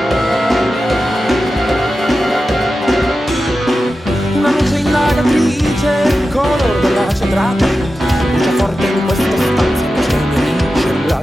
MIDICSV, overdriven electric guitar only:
0, 0, Header, 1, 2, 480
1, 0, Start_track
1, 0, Tempo, 394477
1, 134, Time_signature, 4, 2, 24, 8
1, 13547, End_track
2, 0, Start_track
2, 0, Title_t, "Overdriven electric guitar"
2, 0, Program_c, 0, 29
2, 0, Note_on_c, 0, 52, 119
2, 0, Note_on_c, 0, 57, 112
2, 0, Note_on_c, 0, 61, 110
2, 0, Note_on_c, 0, 64, 126
2, 125, Note_off_c, 0, 52, 0
2, 130, Note_on_c, 0, 45, 115
2, 139, Note_off_c, 0, 61, 0
2, 139, Note_on_c, 0, 52, 107
2, 142, Note_off_c, 0, 57, 0
2, 147, Note_off_c, 0, 64, 0
2, 147, Note_on_c, 0, 57, 110
2, 154, Note_on_c, 0, 61, 109
2, 161, Note_on_c, 0, 64, 124
2, 364, Note_off_c, 0, 45, 0
2, 377, Note_off_c, 0, 52, 0
2, 378, Note_on_c, 0, 45, 97
2, 390, Note_off_c, 0, 57, 0
2, 390, Note_off_c, 0, 61, 0
2, 392, Note_on_c, 0, 52, 92
2, 393, Note_off_c, 0, 64, 0
2, 395, Note_on_c, 0, 57, 91
2, 404, Note_on_c, 0, 61, 107
2, 408, Note_on_c, 0, 64, 97
2, 610, Note_off_c, 0, 52, 0
2, 611, Note_off_c, 0, 45, 0
2, 625, Note_on_c, 0, 52, 103
2, 626, Note_on_c, 0, 45, 86
2, 628, Note_off_c, 0, 61, 0
2, 633, Note_off_c, 0, 57, 0
2, 637, Note_off_c, 0, 64, 0
2, 638, Note_on_c, 0, 57, 100
2, 642, Note_on_c, 0, 61, 108
2, 652, Note_on_c, 0, 64, 95
2, 838, Note_off_c, 0, 45, 0
2, 848, Note_off_c, 0, 52, 0
2, 853, Note_on_c, 0, 45, 82
2, 860, Note_off_c, 0, 61, 0
2, 862, Note_on_c, 0, 52, 84
2, 864, Note_off_c, 0, 57, 0
2, 869, Note_off_c, 0, 64, 0
2, 869, Note_on_c, 0, 57, 89
2, 875, Note_on_c, 0, 61, 99
2, 884, Note_on_c, 0, 64, 87
2, 1102, Note_off_c, 0, 45, 0
2, 1109, Note_off_c, 0, 52, 0
2, 1110, Note_off_c, 0, 57, 0
2, 1117, Note_on_c, 0, 45, 97
2, 1119, Note_off_c, 0, 61, 0
2, 1123, Note_on_c, 0, 52, 103
2, 1124, Note_on_c, 0, 57, 108
2, 1129, Note_off_c, 0, 64, 0
2, 1134, Note_on_c, 0, 61, 102
2, 1143, Note_on_c, 0, 64, 113
2, 1342, Note_off_c, 0, 45, 0
2, 1347, Note_off_c, 0, 52, 0
2, 1356, Note_on_c, 0, 45, 95
2, 1359, Note_off_c, 0, 57, 0
2, 1361, Note_off_c, 0, 61, 0
2, 1361, Note_on_c, 0, 52, 94
2, 1367, Note_off_c, 0, 64, 0
2, 1373, Note_on_c, 0, 57, 104
2, 1375, Note_on_c, 0, 61, 104
2, 1382, Note_on_c, 0, 64, 102
2, 1576, Note_off_c, 0, 45, 0
2, 1579, Note_off_c, 0, 52, 0
2, 1586, Note_off_c, 0, 57, 0
2, 1591, Note_on_c, 0, 45, 93
2, 1593, Note_off_c, 0, 61, 0
2, 1593, Note_on_c, 0, 52, 85
2, 1599, Note_off_c, 0, 64, 0
2, 1600, Note_on_c, 0, 57, 81
2, 1608, Note_on_c, 0, 61, 109
2, 1613, Note_on_c, 0, 64, 103
2, 1818, Note_off_c, 0, 45, 0
2, 1833, Note_on_c, 0, 45, 98
2, 1837, Note_off_c, 0, 52, 0
2, 1840, Note_off_c, 0, 57, 0
2, 1844, Note_off_c, 0, 61, 0
2, 1852, Note_off_c, 0, 64, 0
2, 1852, Note_on_c, 0, 52, 96
2, 1855, Note_on_c, 0, 57, 89
2, 1859, Note_on_c, 0, 61, 112
2, 1867, Note_on_c, 0, 64, 96
2, 2053, Note_off_c, 0, 45, 0
2, 2060, Note_off_c, 0, 57, 0
2, 2063, Note_off_c, 0, 52, 0
2, 2066, Note_off_c, 0, 61, 0
2, 2070, Note_off_c, 0, 64, 0
2, 2070, Note_on_c, 0, 50, 116
2, 2075, Note_on_c, 0, 57, 108
2, 2085, Note_on_c, 0, 62, 115
2, 2090, Note_on_c, 0, 66, 118
2, 2281, Note_off_c, 0, 50, 0
2, 2293, Note_off_c, 0, 57, 0
2, 2295, Note_on_c, 0, 50, 95
2, 2296, Note_off_c, 0, 62, 0
2, 2301, Note_off_c, 0, 66, 0
2, 2308, Note_on_c, 0, 57, 89
2, 2311, Note_on_c, 0, 62, 98
2, 2316, Note_on_c, 0, 66, 99
2, 2515, Note_off_c, 0, 50, 0
2, 2526, Note_off_c, 0, 57, 0
2, 2530, Note_on_c, 0, 50, 98
2, 2533, Note_off_c, 0, 62, 0
2, 2537, Note_off_c, 0, 66, 0
2, 2540, Note_on_c, 0, 57, 92
2, 2547, Note_on_c, 0, 62, 91
2, 2552, Note_on_c, 0, 66, 108
2, 2765, Note_off_c, 0, 50, 0
2, 2767, Note_off_c, 0, 57, 0
2, 2779, Note_off_c, 0, 66, 0
2, 2780, Note_off_c, 0, 62, 0
2, 2780, Note_on_c, 0, 50, 79
2, 2782, Note_on_c, 0, 57, 87
2, 2794, Note_on_c, 0, 66, 92
2, 2795, Note_on_c, 0, 62, 96
2, 2998, Note_off_c, 0, 50, 0
2, 3003, Note_off_c, 0, 57, 0
2, 3012, Note_off_c, 0, 62, 0
2, 3012, Note_on_c, 0, 50, 93
2, 3017, Note_on_c, 0, 57, 93
2, 3020, Note_off_c, 0, 66, 0
2, 3027, Note_on_c, 0, 62, 103
2, 3035, Note_on_c, 0, 66, 115
2, 3243, Note_off_c, 0, 50, 0
2, 3254, Note_off_c, 0, 57, 0
2, 3255, Note_off_c, 0, 62, 0
2, 3257, Note_on_c, 0, 50, 88
2, 3269, Note_on_c, 0, 57, 95
2, 3269, Note_on_c, 0, 62, 109
2, 3272, Note_off_c, 0, 66, 0
2, 3286, Note_on_c, 0, 66, 104
2, 3494, Note_off_c, 0, 50, 0
2, 3503, Note_off_c, 0, 57, 0
2, 3508, Note_off_c, 0, 62, 0
2, 3509, Note_on_c, 0, 50, 94
2, 3514, Note_off_c, 0, 66, 0
2, 3518, Note_on_c, 0, 57, 84
2, 3523, Note_on_c, 0, 62, 90
2, 3529, Note_on_c, 0, 66, 98
2, 3729, Note_off_c, 0, 50, 0
2, 3734, Note_off_c, 0, 57, 0
2, 3738, Note_off_c, 0, 62, 0
2, 3744, Note_on_c, 0, 50, 94
2, 3748, Note_on_c, 0, 57, 82
2, 3751, Note_off_c, 0, 66, 0
2, 3753, Note_on_c, 0, 62, 99
2, 3766, Note_on_c, 0, 66, 94
2, 3972, Note_off_c, 0, 50, 0
2, 3974, Note_off_c, 0, 57, 0
2, 3976, Note_off_c, 0, 62, 0
2, 3983, Note_off_c, 0, 66, 0
2, 3988, Note_on_c, 0, 40, 105
2, 3991, Note_on_c, 0, 52, 123
2, 4221, Note_off_c, 0, 40, 0
2, 4221, Note_on_c, 0, 47, 95
2, 4223, Note_off_c, 0, 52, 0
2, 4234, Note_on_c, 0, 59, 98
2, 4699, Note_off_c, 0, 47, 0
2, 4705, Note_off_c, 0, 59, 0
2, 4710, Note_on_c, 0, 40, 72
2, 4903, Note_off_c, 0, 40, 0
2, 4934, Note_on_c, 0, 43, 93
2, 4947, Note_on_c, 0, 55, 97
2, 5416, Note_off_c, 0, 43, 0
2, 5422, Note_on_c, 0, 40, 79
2, 5423, Note_off_c, 0, 55, 0
2, 5619, Note_off_c, 0, 40, 0
2, 5678, Note_on_c, 0, 40, 81
2, 5868, Note_off_c, 0, 40, 0
2, 5908, Note_on_c, 0, 40, 103
2, 5927, Note_on_c, 0, 52, 111
2, 6143, Note_off_c, 0, 40, 0
2, 6153, Note_off_c, 0, 52, 0
2, 6159, Note_on_c, 0, 47, 87
2, 6165, Note_on_c, 0, 59, 104
2, 6629, Note_off_c, 0, 47, 0
2, 6632, Note_off_c, 0, 59, 0
2, 6641, Note_on_c, 0, 40, 78
2, 6829, Note_off_c, 0, 40, 0
2, 6863, Note_on_c, 0, 43, 95
2, 6873, Note_on_c, 0, 55, 109
2, 7341, Note_off_c, 0, 43, 0
2, 7346, Note_off_c, 0, 55, 0
2, 7363, Note_on_c, 0, 40, 76
2, 7550, Note_off_c, 0, 40, 0
2, 7595, Note_on_c, 0, 40, 76
2, 7786, Note_off_c, 0, 40, 0
2, 7833, Note_on_c, 0, 40, 104
2, 7847, Note_on_c, 0, 52, 124
2, 8065, Note_off_c, 0, 40, 0
2, 8065, Note_on_c, 0, 47, 97
2, 8072, Note_off_c, 0, 52, 0
2, 8073, Note_on_c, 0, 59, 113
2, 8534, Note_on_c, 0, 40, 75
2, 8540, Note_off_c, 0, 47, 0
2, 8545, Note_off_c, 0, 59, 0
2, 8734, Note_off_c, 0, 40, 0
2, 8778, Note_on_c, 0, 43, 94
2, 8786, Note_on_c, 0, 55, 95
2, 9256, Note_off_c, 0, 43, 0
2, 9260, Note_off_c, 0, 55, 0
2, 9274, Note_on_c, 0, 40, 69
2, 9463, Note_off_c, 0, 40, 0
2, 9507, Note_on_c, 0, 40, 85
2, 9699, Note_off_c, 0, 40, 0
2, 9738, Note_on_c, 0, 40, 90
2, 9750, Note_on_c, 0, 52, 119
2, 9975, Note_off_c, 0, 40, 0
2, 9981, Note_off_c, 0, 52, 0
2, 9987, Note_on_c, 0, 47, 97
2, 9997, Note_on_c, 0, 59, 111
2, 10455, Note_on_c, 0, 40, 73
2, 10458, Note_off_c, 0, 47, 0
2, 10463, Note_off_c, 0, 59, 0
2, 10651, Note_off_c, 0, 40, 0
2, 10695, Note_on_c, 0, 43, 103
2, 10703, Note_on_c, 0, 55, 101
2, 11170, Note_off_c, 0, 43, 0
2, 11174, Note_off_c, 0, 55, 0
2, 11178, Note_on_c, 0, 45, 92
2, 11190, Note_on_c, 0, 57, 103
2, 11412, Note_off_c, 0, 45, 0
2, 11418, Note_off_c, 0, 57, 0
2, 11424, Note_on_c, 0, 47, 102
2, 11432, Note_on_c, 0, 59, 116
2, 11651, Note_off_c, 0, 47, 0
2, 11655, Note_on_c, 0, 52, 96
2, 11659, Note_off_c, 0, 59, 0
2, 11677, Note_on_c, 0, 56, 90
2, 11692, Note_on_c, 0, 59, 96
2, 11702, Note_on_c, 0, 64, 109
2, 12114, Note_off_c, 0, 52, 0
2, 12119, Note_on_c, 0, 52, 94
2, 12131, Note_off_c, 0, 56, 0
2, 12136, Note_on_c, 0, 56, 93
2, 12141, Note_off_c, 0, 59, 0
2, 12145, Note_on_c, 0, 59, 98
2, 12155, Note_off_c, 0, 64, 0
2, 12160, Note_on_c, 0, 64, 106
2, 12353, Note_off_c, 0, 64, 0
2, 12358, Note_on_c, 0, 64, 67
2, 12376, Note_off_c, 0, 59, 0
2, 12381, Note_on_c, 0, 59, 65
2, 12394, Note_off_c, 0, 56, 0
2, 12399, Note_on_c, 0, 56, 55
2, 12584, Note_off_c, 0, 52, 0
2, 12589, Note_on_c, 0, 52, 65
2, 12596, Note_off_c, 0, 56, 0
2, 12602, Note_off_c, 0, 59, 0
2, 12610, Note_on_c, 0, 56, 73
2, 12617, Note_on_c, 0, 59, 75
2, 12631, Note_off_c, 0, 64, 0
2, 12636, Note_on_c, 0, 64, 73
2, 13063, Note_off_c, 0, 52, 0
2, 13068, Note_on_c, 0, 52, 78
2, 13072, Note_off_c, 0, 56, 0
2, 13081, Note_off_c, 0, 59, 0
2, 13087, Note_on_c, 0, 56, 75
2, 13095, Note_on_c, 0, 59, 82
2, 13104, Note_off_c, 0, 64, 0
2, 13109, Note_on_c, 0, 64, 83
2, 13308, Note_off_c, 0, 64, 0
2, 13313, Note_on_c, 0, 64, 68
2, 13321, Note_off_c, 0, 59, 0
2, 13336, Note_on_c, 0, 59, 69
2, 13338, Note_off_c, 0, 56, 0
2, 13353, Note_on_c, 0, 56, 63
2, 13547, Note_off_c, 0, 52, 0
2, 13547, Note_off_c, 0, 56, 0
2, 13547, Note_off_c, 0, 59, 0
2, 13547, Note_off_c, 0, 64, 0
2, 13547, End_track
0, 0, End_of_file